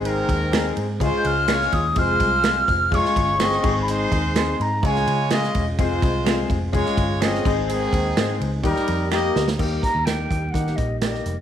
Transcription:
Already playing: picked electric bass G#1, grand piano G#3 C4 D#4 G#4, tonewheel organ G#3 C4 D#4 G#4
0.05 horn section D#3 C4 A#4, ride
0.28 picked electric bass D#2, kick, ride
0.51 grand piano G#3 C4 D#4 G#4, finger snap, snare, ride
0.77 picked electric bass G#2, ride
1.00 picked electric bass C#2, grand piano G#3 C#4 F4 G#4, horn section G#3 F4 C5, tonewheel organ C#4 F4, kick, ride
1.17 flute G6
1.25 picked electric bass C#2, flute F6, ride
1.48 grand piano G#3 C#4 F4 G#4, horn section G#3 F4 C#5, finger snap, snare, ride
1.61 snare
1.72 picked electric bass D#2, flute D#6, kick, ride
1.96 picked electric bass F1, grand piano G#3 C4 F4 G#4, horn section G#3 F4 C5, tonewheel organ C4, flute F6, kick, ride
2.20 picked electric bass C2, kick, ride
2.43 grand piano G#3 C4 F4 G#4, finger snap, snare, ride
2.68 picked electric bass F1, kick, ride
2.90 picked electric bass F1, horn section G#3 F4 C#5, grand piano G#3 C#4 F4 G#4, tonewheel organ C#4, kick, ride
2.94 flute C#6
3.05 snare
3.16 picked electric bass G1, kick, ride
3.39 grand piano G#3 C#4 F4 G#4, horn section C4 G#4 D#5, finger snap, snare, ride
3.52 snare
3.63 picked electric bass G#1, grand piano G#3 C4 D#4 G#4, tonewheel organ C4 D#4, kick, crash
3.82 flute B5
3.88 horn section G#3 D#4 C5, flute C6, hi-hat pedal, ride
4.12 picked electric bass D#2, kick, ride
4.35 grand piano G#3 C4 D#4 G#4, flute C6, finger snap, snare, ride
4.60 picked electric bass G#2, flute A#5, ride
4.82 picked electric bass C#2, grand piano G#3 C#4 F4 G#4, horn section G#3 F4 C#5, tonewheel organ G#3 C#4 F4, flute G#5, kick, ride
4.96 snare
5.07 picked electric bass C#3, ride
5.30 grand piano G#3 C#4 F4 G#4, horn section G#3 F4 D#5, finger snap, snare, ride
5.44 snare
5.55 picked electric bass E1, kick, ride
5.79 picked electric bass F1, grand piano G#3 C4 F4 G#4, horn section G#3 F4 C5, tonewheel organ G#3 C4, kick, ride
6.02 picked electric bass C2, kick, ride
6.25 grand piano G#3 C4 F4 G#4, finger snap, snare, ride
6.50 picked electric bass F1, kick, ride
6.73 picked electric bass F1, grand piano G#3 C#4 F4 G#4, horn section G#3 F4 C#5, tonewheel organ C#4, kick, ride
6.86 snare
6.97 picked electric bass G1, kick, ride
7.20 grand piano G#3 C#4 F4 G#4, horn section C4 G#4 D#5, finger snap, snare, ride
7.35 snare
7.45 picked electric bass G#1, grand piano G#3 C4 D#4 G#4, tonewheel organ C4 D#4, kick, crash
7.68 horn section D#3 C4 G#4, hi-hat pedal, ride
7.93 picked electric bass D#2, kick, ride
8.16 picked electric bass G#2, grand piano G#3 C4 D#4 G#4, finger snap, snare, ride
8.40 picked electric bass C#2, ride
8.63 picked electric bass D#2, horn section G3 D#4 A#4, tonewheel organ G3 A#3 D#4 G4, grand piano G3 A#3 D#4 G4, kick, ride
8.76 muted picked electric bass stroke, snare
8.88 picked electric bass F2, ride
9.11 grand piano G3 A#3 D#4 G4, horn section A#3 G4 D#5, finger snap, snare
9.36 picked electric bass D2, snare
9.48 snare
9.59 picked electric bass D#2, tonewheel organ G3 A#3 D#4 G4, grand piano A#3 D#4 G4, kick, crash
9.83 flute A#5, kick, closed hi-hat
9.95 picked electric bass D#2
10.05 grand piano A#3 D#4 G4, flute G5, finger snap, snare, closed hi-hat
10.31 picked electric bass D#2, kick, closed hi-hat
10.51 picked electric bass D#3, grand piano A#3, flute F#5, kick
10.55 grand piano D#4 G4, closed hi-hat
10.67 snare
10.76 picked electric bass A#1, flute D#5, kick, closed hi-hat
11.00 grand piano A#3 D#4 G4, flute D#5, finger snap, snare, closed hi-hat
11.14 snare
11.26 picked electric bass F1, closed hi-hat

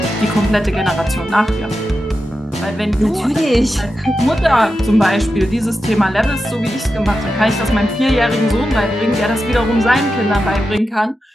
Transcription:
0.02 picked electric bass A1, distorted electric guitar A2 E3 A3, electric slide guitar E5, snare, crash
0.24 electric slide guitar E5, snare
0.35 snare
0.44 picked electric bass A1, kick, open hi-hat
0.65 picked electric bass G1, kick
0.75 electric slide guitar G5
0.86 electric slide guitar E5, snare, open hi-hat
1.04 picked electric bass C2, electric slide guitar C5, kick
1.18 electric slide guitar A4
1.28 electric slide guitar A4, muted picked electric bass stroke, open hi-hat
1.48 picked electric bass A2, kick, snare
1.69 snare, open hi-hat
1.90 picked electric bass D#2, kick
2.10 picked electric bass D2, kick, open hi-hat
2.31 picked electric bass D2
2.52 picked electric bass F2, snare, open hi-hat
2.93 picked electric bass D2, kick, open hi-hat
3.14 picked electric bass D2
3.34 snare, open hi-hat
3.55 picked electric bass G2, kick
3.76 picked electric bass A1, kick, open hi-hat
3.97 picked electric bass G1
4.05 electric slide guitar G5
4.17 electric slide guitar E5, snare, open hi-hat
4.33 electric slide guitar C5
4.38 picked electric bass C2, kick
4.46 electric slide guitar A4
4.58 electric slide guitar E4, muted picked electric bass stroke, open hi-hat
4.79 picked electric bass A2, kick, snare
5.01 snare, open hi-hat
5.12 snare
5.21 picked electric bass D#2, kick
5.41 picked electric bass A1, kick, open hi-hat
5.62 picked electric bass A1
5.82 picked electric bass C2, snare, open hi-hat
6.23 picked electric bass A1, electric slide guitar C5, kick, open hi-hat
6.45 picked electric bass A1, electric slide guitar E5
6.65 snare, open hi-hat
6.85 picked electric bass D2, kick
7.06 picked electric bass D2, distorted electric guitar D3 A3 D4, kick, open hi-hat
7.27 picked electric bass C2, distorted electric guitar C3 G3 C4, electric slide guitar D5
7.48 electric slide guitar C5, snare, open hi-hat
7.68 picked electric bass F2, distorted electric guitar F3 C4 F4, electric slide guitar D5, kick
7.88 muted distorted electric guitar stroke, muted picked electric bass stroke, open hi-hat
8.09 picked electric bass D3, distorted electric guitar D4 A4 D5, kick
8.30 snare, open hi-hat
8.50 picked electric bass G#2, distorted electric guitar G#3 D#4 G#4, kick
8.71 picked electric bass A2, distorted electric guitar A3 E4 A4, electric slide guitar D5, kick, open hi-hat
8.91 picked electric bass G#2, distorted electric guitar G#3 D#4 G#4
9.11 picked electric bass D2, distorted electric guitar D3 A3 D4, snare, open hi-hat
9.35 electric slide guitar A4
9.53 electric slide guitar B4, kick, open hi-hat
9.76 electric slide guitar G4
9.94 picked electric bass G2, distorted electric guitar G3 D4 G4, snare, open hi-hat
10.35 picked electric bass A1, distorted electric guitar A2 E3 A3, kick, open hi-hat
10.55 picked electric bass G1, distorted electric guitar G2 D3 G3, kick

